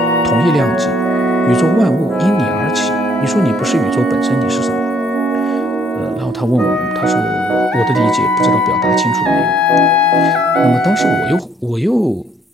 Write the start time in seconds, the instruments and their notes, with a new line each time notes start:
Already playing: bassoon A#2, french horn E3, clarinet A#3, oboe F#4, flute A#5
0.56 bassoon A2, french horn F#3, clarinet B3, oboe F#4, flute C#5
1.05 flute D#5
2.08 bassoon G#2, french horn G#3, clarinet B3, oboe E4, flute G#5
3.10 flute E5
3.59 bassoon F#2, french horn A#3, clarinet C#4, oboe F#4, flute F#5
5.11 clarinet C#4
5.60 clarinet D#4
6.10 clarinet E4
6.57 bassoon B2, french horn F#3, clarinet D#4, oboe D#5, flute F#5
7.03 bassoon B2, french horn F#3, clarinet D#4, oboe F#5
7.49 bassoon B2, french horn F#3, clarinet D#4
7.73 oboe A#5
7.95 bassoon B2, french horn F#3, clarinet D#4, oboe B5
8.39 bassoon B2, french horn F#3, clarinet D#4
8.83 bassoon B2, french horn F#3, clarinet D#4, oboe A#5
9.26 bassoon B2, french horn E3, clarinet C#4, flute E5, oboe G#5
9.69 bassoon B2, french horn E3, clarinet C#4
10.12 bassoon B2, french horn E3, clarinet C#4
10.35 oboe E5
10.55 bassoon B2, french horn E3, clarinet C#4, oboe F#5
10.99 bassoon B2, french horn E3, clarinet C#4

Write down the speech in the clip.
同一量级，宇宙万物因你而起。你说你不是宇宙本身，你是什么？”呃，然后他问我们，他说：“我的理解不知道表达清楚了没有？”那么当时我又我又